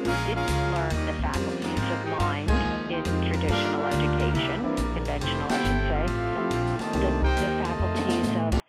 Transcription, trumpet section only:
X:1
M:4/4
L:1/8
Q:"Swing" 1/4=139
K:F
V:1 name="Trumpet section"
[_D_ABf] [DABf]3 [DGB_e] [B,FGc]2 z | [B,_EFc] [E_Acg] [EBcf] [Fc_e_a]2 [Fceg]2 z | [DGBf] [DGBf]3 [DGBe] [B,EGd]2 z | [A,EGc] [EAcg]2 [CGAf]4 [Gc_ea]- |
[Gc_ea] [_EBcg]2 [Fcea]4 z |]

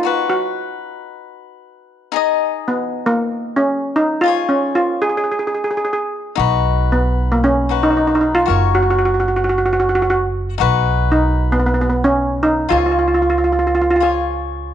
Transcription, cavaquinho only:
X:1
M:4/4
L:1/8
Q:1/4=114
K:Blyd
V:1 name="Cavaquinho"
[DFB]8 | [DGd]8 | [EGc]8 | [DFB]4- [DFB] [DFB]3 |
[FAc]8 | [DFB]8 | [EGc]4- [EGc] [EGc]3 |]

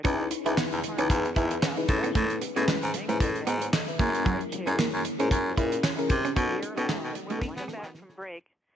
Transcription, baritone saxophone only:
X:1
M:4/4
L:1/16
Q:"Swing 16ths" 1/4=114
K:C#m
V:1 name="Baritone saxophone" clef=bass
C,,2 z C,, z E,, z C,, E,,2 E,,2 z2 A,,2 | A,,2 z A,, z G,, z G,, A,,2 G,,2 z2 F,,2- | F,,2 z F,, z F,, z G,, F,,2 ^A,,2 z2 ^B,,2 | B,,2 z B,, z B,, z B,, z B, z B, z C, B,, ^B,, |]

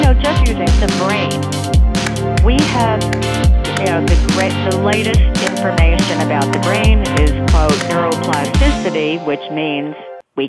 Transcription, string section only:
X:1
M:4/4
L:1/8
Q:"Swing 16ths" 1/4=141
K:Dm
V:1 name="String section" clef=bass
[G,,D,C]8 | [D,,A,,F,]8 | [G,,D,B,]8 | [B,,G,D]8 |
[G,,D,C]4 [A,,E,C]4 | [D,A,F] z6 z |]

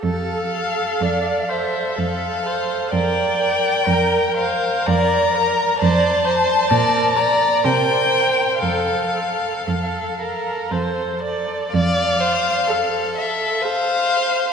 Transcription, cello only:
X:1
M:3/4
L:1/8
Q:1/4=62
K:F
V:1 name="Cello" clef=bass
F,,2 F,,2 F,,2 | F,,2 F,,2 F,,2 | F,,2 B,,2 C,2 | F,,2 F,,2 F,,2 |
F,,2 z4 |]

